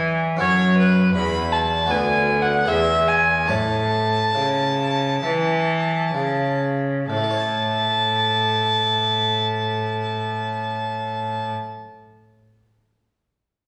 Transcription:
0.00 0.37 E3 medium
0.00 0.39 E3 medium
0.00 0.35 D4 medium
0.00 0.35 E4 medium
0.00 0.36 B4 medium
0.00 0.23 G#5 loud
0.37 1.10 C#4 medium
0.37 1.85 F#4 medium
0.37 1.85 A4 medium
0.41 1.13 F#2 medium
0.41 1.11 F#2 medium
0.41 0.75 C#5 loud
0.78 1.14 B4 medium
1.14 1.88 E2 medium
1.14 1.86 E2 medium
1.14 1.54 B5 loud
1.52 1.92 A5 medium
1.86 2.67 D2 medium
1.86 2.63 B3 medium
1.86 2.65 F#4 medium
1.86 2.65 B4 medium
1.90 2.64 D2 medium
1.90 2.43 G#5 medium
2.42 2.69 F#5 medium
2.64 3.51 E2 medium
2.64 3.45 B3 medium
2.64 3.46 G#4 medium
2.64 3.47 B4 medium
2.64 3.09 E5 medium
2.68 3.46 E2 medium
3.08 3.49 G#5 medium
3.46 7.03 A3 soft
3.46 7.04 A4 soft
3.46 7.05 C#5 soft
3.46 6.57 A5 loud
3.50 4.34 A2 medium
3.50 4.31 A2 medium
4.35 5.21 C#3 medium
4.35 5.19 C#3 medium
5.23 6.13 E3 medium
5.23 6.11 E3 medium
6.14 7.07 C#3 medium
6.14 7.06 C#3 medium
7.09 11.50 A2 medium
7.09 11.51 A2 medium
7.09 11.50 A5 medium
7.17 11.58 A3 medium
7.24 11.65 A4 medium
7.31 11.71 C#5 medium
7.38 11.79 A5 medium

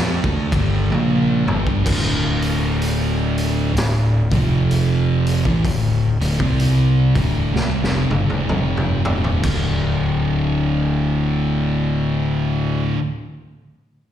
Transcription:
0.00 0.22 F2 medium
0.00 0.22 F3 medium
0.00 0.23 C4 loud
0.24 0.50 D2 medium
0.24 0.50 D3 medium
0.24 0.51 A3 medium
0.24 kick loud
0.52 0.88 G1 medium
0.52 0.89 G2 medium
0.52 0.90 D3 medium
0.52 0.90 G3 loud
0.52 kick loud
0.52 ride medium
0.90 1.43 A#1 loud
0.90 1.45 A#2 medium
0.90 1.45 F3 medium
0.90 1.46 A#3 loud
0.90 high tom medium
1.46 1.83 G1 medium
1.46 1.84 G2 medium
1.46 1.84 D3 medium
1.46 1.84 G3 loud
1.46 mid tom medium
1.67 kick medium
1.85 3.71 D1 medium
1.85 3.73 D2 loud
1.85 3.74 A2 loud
1.85 3.74 D3 loud
1.85 kick loud
1.85 crash loud
2.42 open hi-hat medium
2.82 open hi-hat medium
3.38 open hi-hat medium
3.74 4.27 D1 medium
3.74 4.20 D2 medium
3.74 4.20 A2 medium
3.74 snare loud
3.74 open hi-hat medium
4.30 5.41 F1 medium
4.30 5.44 F2 loud
4.30 5.44 C3 loud
4.30 5.44 F3 loud
4.30 kick loud
4.30 open hi-hat soft
4.71 open hi-hat medium
5.27 open hi-hat medium
5.45 5.63 A1 medium
5.45 5.63 A2 medium
5.45 5.64 E3 medium
5.45 kick medium
5.64 6.17 D1 medium
5.64 6.09 D2 medium
5.64 6.09 A2 medium
5.64 kick loud
5.64 open hi-hat medium
6.20 6.39 D1 loud
6.20 6.39 D2 medium
6.20 6.39 A2 medium
6.20 open hi-hat medium
6.39 7.11 C2 medium
6.39 7.13 C3 medium
6.39 7.14 G3 medium
6.39 7.14 C4 loud
6.39 kick loud
6.60 open hi-hat medium
7.15 7.52 D1 medium
7.15 7.53 D2 loud
7.15 7.53 A2 medium
7.15 7.53 D3 loud
7.15 kick loud
7.15 open hi-hat soft
7.54 7.80 C2 medium
7.54 7.80 C3 medium
7.54 7.81 G3 loud
7.54 snare medium
7.82 8.08 F1 medium
7.82 8.08 F2 medium
7.82 8.09 C3 loud
7.82 snare medium
8.09 8.28 G1 medium
8.09 8.28 G2 loud
8.09 8.28 D3 loud
8.09 high tom medium
8.29 8.48 D1 medium
8.29 8.47 D2 medium
8.29 8.48 A2 medium
8.29 high tom medium
8.48 9.01 F1 medium
8.48 9.03 F2 medium
8.48 9.03 C3 medium
8.48 9.04 F3 medium
8.48 mid tom medium
8.77 mid tom medium
9.05 9.41 D1 medium
9.05 9.42 D2 medium
9.05 9.43 A2 medium
9.05 9.43 D3 loud
9.05 floor tom loud
9.24 floor tom medium
9.43 12.80 D1 medium
9.43 12.93 D2 medium
9.43 12.95 A2 loud
9.43 12.96 D3 medium
9.43 kick loud
9.43 crash medium

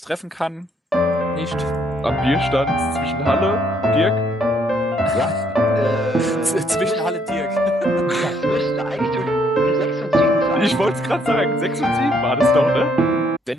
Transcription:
0.92 1.40 F2 medium
0.92 3.21 C4 soft
0.92 1.19 D5 medium
1.21 2.09 C5 medium
1.51 1.98 D2 medium
2.09 2.56 C2 medium
2.09 2.18 F5 medium
2.18 2.26 G5 medium
2.26 2.34 F5 medium
2.35 2.43 G5 medium
2.41 2.67 F5 medium
2.67 3.14 E2 medium
2.67 2.85 G5 medium
2.95 3.25 F5 medium
3.25 3.72 G2 medium
3.25 5.53 C4 soft
3.25 3.82 E5 medium
3.83 4.30 A2 medium
3.83 4.41 E5 medium
4.41 4.87 A#2 soft
4.41 4.70 D5 medium
4.69 4.91 C5 medium
4.92 4.99 F5 soft
4.98 5.45 G2 medium
4.98 5.56 E5 medium
5.55 6.03 A2 medium
5.55 7.81 C4 soft
5.55 5.85 D5 medium
5.85 6.67 C5 medium
6.15 6.60 E3 medium
6.70 7.17 A3 medium
6.70 7.23 E5 medium
7.28 7.74 G3 medium
7.28 7.57 F5 medium
7.57 7.82 D5 medium
7.84 8.31 F3 medium
7.84 10.10 C4 soft
7.84 8.38 C5 medium
8.43 8.89 D3 medium
8.43 9.00 C5 medium
8.99 9.46 C3 medium
8.99 9.25 A#4 medium
9.27 9.53 A4 medium
9.56 10.03 D3 medium
9.56 10.14 C5 medium
10.13 10.60 E3 medium
10.13 11.24 C4 soft
10.13 10.39 D5 loud
10.42 11.23 C5 medium
10.71 11.16 C3 medium
11.26 11.73 D3 medium
11.26 12.37 A#3 soft
11.26 11.84 F5 medium
11.83 12.30 A#2 medium
11.83 12.12 G5 medium
12.12 12.38 F5 medium
12.40 12.87 C3 medium
12.40 13.37 C4 soft
12.40 12.69 D5 loud
12.68 13.37 C5 medium
12.98 13.37 E3 medium

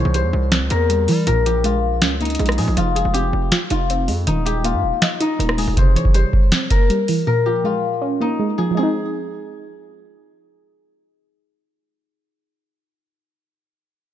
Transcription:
0.00 0.71 C3 loud
0.00 0.89 E3 medium
0.00 1.91 D#4 medium
0.00 1.17 F4 medium
0.00 1.52 G#4 medium
0.00 0.20 C#5 medium
0.05 0.25 C2 loud
0.14 0.88 G3 medium
0.14 2.12 C5 medium
0.14 closed hi-hat medium
0.24 0.33 E2 loud
0.33 0.63 C2 loud
0.52 1.27 C4 medium
0.52 finger snap loud
0.52 snare loud
0.52 closed hi-hat medium
0.61 0.70 C#2 loud
0.70 1.10 E2 loud
0.70 1.27 A#3 medium
0.70 1.26 A#4 medium
0.70 closed hi-hat medium
0.90 1.27 G3 medium
0.90 closed hi-hat medium
1.08 1.27 E3 medium
1.08 1.26 G3 loud
1.08 open hi-hat medium
1.27 2.03 A#1 loud
1.27 2.21 A#2 loud
1.27 3.39 A#4 medium
1.27 closed hi-hat medium
1.46 2.40 F3 medium
1.46 2.64 G4 medium
1.46 closed hi-hat medium
1.64 2.38 G#3 medium
1.64 2.77 F4 medium
1.64 closed hi-hat medium
2.02 2.38 C#2 loud
2.02 2.77 C#4 medium
2.02 finger snap loud
2.02 snare loud
2.02 closed hi-hat medium
2.21 2.77 A#3 medium
2.21 4.27 D#4 medium
2.21 closed hi-hat soft
2.25 closed hi-hat medium
2.30 closed hi-hat medium
2.35 closed hi-hat medium
2.39 2.60 A#1 loud
2.39 2.77 G#3 loud
2.39 closed hi-hat medium
2.46 cross-stick loud
2.46 closed hi-hat medium
2.52 closed hi-hat medium
2.58 2.67 A#2 loud
2.58 2.75 F3 medium
2.58 2.95 G#4 medium
2.58 open hi-hat medium
2.68 2.76 A#1 loud
2.77 3.04 F1 loud
2.77 3.71 F3 medium
2.77 3.71 F4 medium
2.77 closed hi-hat medium
2.96 3.89 G#3 medium
2.96 3.20 G#4 medium
2.96 closed hi-hat medium
3.05 3.32 F1 loud
3.14 3.89 C4 medium
3.14 4.45 G4 medium
3.14 closed hi-hat medium
3.33 3.51 F1 loud
3.52 4.27 F4 medium
3.52 finger snap medium
3.52 snare loud
3.52 closed hi-hat medium
3.70 4.10 F1 loud
3.70 4.27 D#4 medium
3.70 4.64 F4 medium
3.70 closed hi-hat medium
3.90 4.27 C4 medium
3.90 closed hi-hat medium
4.08 4.26 F2 loud
4.08 4.27 G#3 medium
4.08 open hi-hat medium
4.27 4.75 D#1 loud
4.27 5.21 D#3 loud
4.27 5.21 D#4 medium
4.27 closed hi-hat medium
4.46 5.40 G#3 medium
4.46 5.64 G4 medium
4.46 closed hi-hat medium
4.64 5.38 A#3 medium
4.64 7.17 F4 medium
4.64 closed hi-hat medium
4.74 4.85 G2 loud
4.83 4.92 D#1 loud
5.02 5.77 D#5 medium
5.02 finger snap loud
5.02 snare loud
5.02 closed hi-hat medium
5.20 5.77 D#4 medium
5.20 7.91 D#4 medium
5.20 closed hi-hat medium
5.39 5.66 D#1 loud
5.39 5.77 A#3 medium
5.39 closed hi-hat medium
5.49 cross-stick loud
5.58 5.77 G#3 medium
5.58 7.52 G#4 medium
5.58 open hi-hat medium
5.68 5.77 D#1 loud
5.77 6.71 C3 medium
5.77 6.02 C5 medium
5.77 kick loud
5.77 closed hi-hat medium
5.95 6.89 E3 medium
5.95 6.20 C#5 medium
5.95 closed hi-hat medium
6.05 kick loud
6.14 6.88 G3 medium
6.14 8.12 C5 medium
6.14 closed hi-hat medium
6.33 kick medium
6.52 7.27 C4 medium
6.52 finger snap loud
6.52 snare loud
6.52 closed hi-hat medium
6.70 7.27 A#3 medium
6.70 7.27 A#4 medium
6.70 kick medium
6.70 closed hi-hat medium
6.90 7.27 G3 medium
6.90 closed hi-hat medium
7.08 7.27 E3 medium
7.08 open hi-hat medium
7.27 8.21 A#2 loud
7.27 9.39 A#4 medium
7.46 8.40 F3 medium
7.46 8.64 G4 medium
7.64 8.38 G#3 medium
7.64 10.17 F4 medium
8.02 8.77 C#4 medium
8.21 8.77 A#3 medium
8.21 10.92 D#4 medium
8.39 8.74 G#3 loud
8.58 8.70 F3 medium
8.58 8.77 G#4 medium
8.71 13.20 F3 medium
8.71 13.22 G#3 medium
8.77 13.24 C4 medium
8.77 11.04 G#4 medium
8.83 13.26 D#4 loud

